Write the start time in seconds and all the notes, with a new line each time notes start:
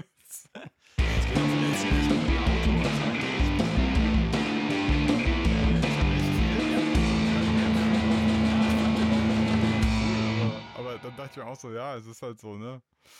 0.98 A2 E3 A3, kick, crash
1.17 A2 E3, kick
1.35 D3 A3 D4, snare, crash
1.73 G3 D4 G4, crash
1.90 D3 A3 D4, kick, snare
2.09 muted distorted electric guitar stroke, snare, crash
2.28 E3 B3 E4, kick
2.46 A2 E3 A3, kick, crash
2.65 muted distorted electric guitar stroke, kick
2.76 snare
2.84 D3 A3 D4, snare, crash
3.03 muted distorted electric guitar stroke
3.21 C3 G3 C4, crash
3.40 G2 D3 G3, kick
3.59 A2 E3, snare, crash
3.77 C3 G3 C4, kick
3.95 A2 E3 A3, kick, crash
4.14 A2 E3, kick
4.32 D3 A3 D4, snare, crash
4.69 G3 D4 G4, crash
4.87 D3 A3 D4, kick, snare
5.07 muted distorted electric guitar stroke, snare, crash
5.25 E3 B3 E4, kick
5.45 A2 E3 A3, kick, crash
5.64 muted distorted electric guitar stroke, kick
5.75 snare
5.82 D3 A3 D4, snare, crash
6.01 G2 D3 G3, kick
6.19 crash
6.38 A2 E3 A3, kick
6.57 D#3 A#3 D#4, snare
6.77 snare
6.93 A2 E3, kick, crash
6.97 A3
7.14 floor tom
7.23 snare
7.30 floor tom
7.41 snare
7.48 floor tom
7.57 snare
7.65 floor tom
7.76 snare
7.83 floor tom
7.93 snare
8.00 floor tom
8.10 snare
8.18 floor tom
8.27 snare
8.34 floor tom
8.44 snare
8.52 floor tom
8.61 snare
8.68 floor tom
8.77 snare
8.85 floor tom
8.95 snare
9.02 floor tom
9.12 snare
9.19 floor tom
9.29 snare
9.36 floor tom
9.46 snare
9.53 floor tom
9.63 snare
9.82 kick, crash